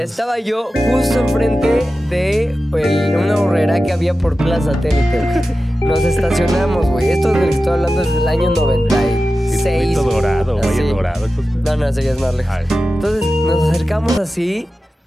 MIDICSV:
0, 0, Header, 1, 5, 480
1, 0, Start_track
1, 0, Tempo, 519481
1, 697, Time_signature, 4, 2, 24, 8
1, 13099, End_track
2, 0, Start_track
2, 0, Title_t, "Tonewheel organ"
2, 0, Program_c, 0, 16
2, 685, Note_on_c, 0, 60, 46
2, 691, Note_on_c, 0, 62, 41
2, 698, Note_on_c, 0, 65, 41
2, 702, Note_on_c, 0, 68, 50
2, 1652, Note_off_c, 0, 60, 0
2, 1656, Note_off_c, 0, 62, 0
2, 1659, Note_off_c, 0, 65, 0
2, 1661, Note_off_c, 0, 68, 0
2, 2612, Note_on_c, 0, 58, 50
2, 2619, Note_on_c, 0, 62, 44
2, 2626, Note_on_c, 0, 65, 46
2, 2632, Note_on_c, 0, 67, 52
2, 3577, Note_off_c, 0, 58, 0
2, 3581, Note_off_c, 0, 62, 0
2, 3585, Note_off_c, 0, 65, 0
2, 3587, Note_off_c, 0, 67, 0
2, 4546, Note_on_c, 0, 65, 84
2, 4991, Note_off_c, 0, 65, 0
2, 5375, Note_on_c, 0, 67, 78
2, 5807, Note_off_c, 0, 67, 0
2, 5846, Note_on_c, 0, 65, 67
2, 5997, Note_on_c, 0, 68, 73
2, 5998, Note_off_c, 0, 65, 0
2, 6311, Note_on_c, 0, 65, 63
2, 6320, Note_off_c, 0, 68, 0
2, 6456, Note_off_c, 0, 65, 0
2, 6482, Note_on_c, 0, 67, 81
2, 7236, Note_off_c, 0, 67, 0
2, 7276, Note_on_c, 0, 68, 79
2, 7433, Note_off_c, 0, 68, 0
2, 7444, Note_on_c, 0, 70, 85
2, 7761, Note_on_c, 0, 72, 89
2, 7763, Note_off_c, 0, 70, 0
2, 7900, Note_off_c, 0, 72, 0
2, 7915, Note_on_c, 0, 70, 90
2, 8207, Note_off_c, 0, 70, 0
2, 8236, Note_on_c, 0, 67, 77
2, 9631, Note_off_c, 0, 67, 0
2, 12209, Note_on_c, 0, 70, 94
2, 12658, Note_off_c, 0, 70, 0
2, 13025, Note_on_c, 0, 72, 71
2, 13099, Note_off_c, 0, 72, 0
2, 13099, End_track
3, 0, Start_track
3, 0, Title_t, "Hollow-body jazz guitar"
3, 0, Program_c, 1, 26
3, 1021, Note_on_c, 1, 58, 48
3, 1029, Note_on_c, 1, 62, 47
3, 1029, Note_on_c, 1, 68, 51
3, 1031, Note_on_c, 1, 72, 55
3, 1163, Note_off_c, 1, 58, 0
3, 1167, Note_off_c, 1, 62, 0
3, 1167, Note_off_c, 1, 68, 0
3, 1168, Note_off_c, 1, 72, 0
3, 1499, Note_on_c, 1, 50, 50
3, 1504, Note_on_c, 1, 60, 52
3, 1511, Note_on_c, 1, 66, 60
3, 1514, Note_on_c, 1, 70, 64
3, 1643, Note_off_c, 1, 50, 0
3, 1645, Note_off_c, 1, 60, 0
3, 1648, Note_off_c, 1, 66, 0
3, 1650, Note_off_c, 1, 70, 0
3, 4062, Note_on_c, 1, 51, 51
3, 4071, Note_on_c, 1, 57, 51
3, 4074, Note_on_c, 1, 62, 55
3, 4351, Note_off_c, 1, 51, 0
3, 4356, Note_off_c, 1, 57, 0
3, 4357, Note_off_c, 1, 62, 0
3, 5824, Note_on_c, 1, 56, 57
3, 5831, Note_on_c, 1, 62, 57
3, 5835, Note_on_c, 1, 67, 63
3, 6431, Note_off_c, 1, 56, 0
3, 6434, Note_off_c, 1, 62, 0
3, 6436, Note_off_c, 1, 67, 0
3, 6781, Note_on_c, 1, 51, 61
3, 6791, Note_on_c, 1, 61, 62
3, 6794, Note_on_c, 1, 67, 64
3, 6796, Note_on_c, 1, 72, 59
3, 6925, Note_off_c, 1, 51, 0
3, 6930, Note_off_c, 1, 61, 0
3, 6932, Note_off_c, 1, 67, 0
3, 6933, Note_off_c, 1, 72, 0
3, 8232, Note_on_c, 1, 56, 57
3, 8239, Note_on_c, 1, 62, 54
3, 8242, Note_on_c, 1, 67, 63
3, 8371, Note_off_c, 1, 56, 0
3, 8374, Note_off_c, 1, 62, 0
3, 8375, Note_off_c, 1, 67, 0
3, 9821, Note_on_c, 1, 56, 51
3, 9832, Note_on_c, 1, 62, 47
3, 9834, Note_on_c, 1, 67, 49
3, 10109, Note_off_c, 1, 56, 0
3, 10115, Note_off_c, 1, 62, 0
3, 10116, Note_off_c, 1, 67, 0
3, 11738, Note_on_c, 1, 56, 59
3, 11745, Note_on_c, 1, 62, 62
3, 11749, Note_on_c, 1, 67, 64
3, 12026, Note_off_c, 1, 56, 0
3, 12030, Note_off_c, 1, 62, 0
3, 12032, Note_off_c, 1, 67, 0
3, 13099, End_track
4, 0, Start_track
4, 0, Title_t, "Tonewheel organ"
4, 0, Program_c, 2, 16
4, 696, Note_on_c, 2, 34, 62
4, 1462, Note_off_c, 2, 34, 0
4, 1499, Note_on_c, 2, 36, 54
4, 1647, Note_off_c, 2, 36, 0
4, 1668, Note_on_c, 2, 38, 61
4, 2588, Note_off_c, 2, 38, 0
4, 2630, Note_on_c, 2, 43, 67
4, 3549, Note_off_c, 2, 43, 0
4, 3579, Note_on_c, 2, 41, 60
4, 4027, Note_off_c, 2, 41, 0
4, 4067, Note_on_c, 2, 35, 64
4, 4511, Note_off_c, 2, 35, 0
4, 4541, Note_on_c, 2, 34, 72
4, 5465, Note_off_c, 2, 34, 0
4, 5497, Note_on_c, 2, 29, 72
4, 6264, Note_off_c, 2, 29, 0
4, 6303, Note_on_c, 2, 29, 34
4, 6383, Note_off_c, 2, 29, 0
4, 6455, Note_on_c, 2, 39, 73
4, 6905, Note_off_c, 2, 39, 0
4, 6944, Note_on_c, 2, 37, 67
4, 7390, Note_off_c, 2, 37, 0
4, 7418, Note_on_c, 2, 34, 68
4, 7866, Note_off_c, 2, 34, 0
4, 7906, Note_on_c, 2, 32, 69
4, 8350, Note_off_c, 2, 32, 0
4, 8374, Note_on_c, 2, 34, 79
4, 9300, Note_off_c, 2, 34, 0
4, 9344, Note_on_c, 2, 29, 78
4, 10264, Note_off_c, 2, 29, 0
4, 10302, Note_on_c, 2, 34, 72
4, 11222, Note_off_c, 2, 34, 0
4, 11260, Note_on_c, 2, 29, 72
4, 12022, Note_off_c, 2, 29, 0
4, 12063, Note_on_c, 2, 29, 31
4, 12141, Note_off_c, 2, 29, 0
4, 12213, Note_on_c, 2, 39, 67
4, 13099, Note_off_c, 2, 39, 0
4, 13099, End_track
5, 0, Start_track
5, 0, Title_t, "Drums"
5, 698, Note_on_c, 9, 46, 32
5, 790, Note_off_c, 9, 46, 0
5, 1177, Note_on_c, 9, 42, 37
5, 1269, Note_off_c, 9, 42, 0
5, 1504, Note_on_c, 9, 46, 27
5, 1597, Note_off_c, 9, 46, 0
5, 1666, Note_on_c, 9, 46, 31
5, 1758, Note_off_c, 9, 46, 0
5, 2144, Note_on_c, 9, 42, 40
5, 2237, Note_off_c, 9, 42, 0
5, 2623, Note_on_c, 9, 46, 34
5, 2715, Note_off_c, 9, 46, 0
5, 3104, Note_on_c, 9, 42, 39
5, 3196, Note_off_c, 9, 42, 0
5, 3584, Note_on_c, 9, 46, 34
5, 3676, Note_off_c, 9, 46, 0
5, 3902, Note_on_c, 9, 36, 38
5, 3995, Note_off_c, 9, 36, 0
5, 4055, Note_on_c, 9, 47, 33
5, 4148, Note_off_c, 9, 47, 0
5, 4213, Note_on_c, 9, 47, 38
5, 4305, Note_off_c, 9, 47, 0
5, 4376, Note_on_c, 9, 43, 54
5, 4469, Note_off_c, 9, 43, 0
5, 4531, Note_on_c, 9, 49, 59
5, 4538, Note_on_c, 9, 36, 64
5, 4623, Note_off_c, 9, 49, 0
5, 4631, Note_off_c, 9, 36, 0
5, 5016, Note_on_c, 9, 42, 46
5, 5108, Note_off_c, 9, 42, 0
5, 5501, Note_on_c, 9, 46, 43
5, 5594, Note_off_c, 9, 46, 0
5, 5984, Note_on_c, 9, 38, 38
5, 5984, Note_on_c, 9, 42, 45
5, 6076, Note_off_c, 9, 38, 0
5, 6077, Note_off_c, 9, 42, 0
5, 6305, Note_on_c, 9, 36, 43
5, 6397, Note_off_c, 9, 36, 0
5, 6471, Note_on_c, 9, 46, 40
5, 6563, Note_off_c, 9, 46, 0
5, 6943, Note_on_c, 9, 42, 47
5, 7036, Note_off_c, 9, 42, 0
5, 7273, Note_on_c, 9, 46, 35
5, 7366, Note_off_c, 9, 46, 0
5, 7425, Note_on_c, 9, 46, 42
5, 7518, Note_off_c, 9, 46, 0
5, 7900, Note_on_c, 9, 42, 52
5, 7993, Note_off_c, 9, 42, 0
5, 8219, Note_on_c, 9, 38, 67
5, 8220, Note_on_c, 9, 51, 52
5, 8312, Note_off_c, 9, 38, 0
5, 8313, Note_off_c, 9, 51, 0
5, 8856, Note_on_c, 9, 42, 47
5, 8948, Note_off_c, 9, 42, 0
5, 9175, Note_on_c, 9, 46, 33
5, 9267, Note_off_c, 9, 46, 0
5, 9336, Note_on_c, 9, 46, 44
5, 9429, Note_off_c, 9, 46, 0
5, 9817, Note_on_c, 9, 42, 46
5, 9910, Note_off_c, 9, 42, 0
5, 10298, Note_on_c, 9, 46, 40
5, 10391, Note_off_c, 9, 46, 0
5, 10773, Note_on_c, 9, 42, 44
5, 10865, Note_off_c, 9, 42, 0
5, 11095, Note_on_c, 9, 46, 36
5, 11188, Note_off_c, 9, 46, 0
5, 11253, Note_on_c, 9, 46, 42
5, 11345, Note_off_c, 9, 46, 0
5, 11731, Note_on_c, 9, 42, 47
5, 11823, Note_off_c, 9, 42, 0
5, 12055, Note_on_c, 9, 46, 29
5, 12147, Note_off_c, 9, 46, 0
5, 12215, Note_on_c, 9, 46, 39
5, 12307, Note_off_c, 9, 46, 0
5, 12694, Note_on_c, 9, 42, 47
5, 12786, Note_off_c, 9, 42, 0
5, 13011, Note_on_c, 9, 38, 70
5, 13012, Note_on_c, 9, 51, 61
5, 13099, Note_off_c, 9, 38, 0
5, 13099, Note_off_c, 9, 51, 0
5, 13099, End_track
0, 0, End_of_file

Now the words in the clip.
Estaba yo justo enfrente de el- una horrera que había por Plaza Satélite, güey. Nos estacionamos, güey. Esto del que estoy hablando es del año 96. Circuito güey. dorado, Así. Dorado. No, no, eso ya es más lejos. Ah. Entonces nos acercamos así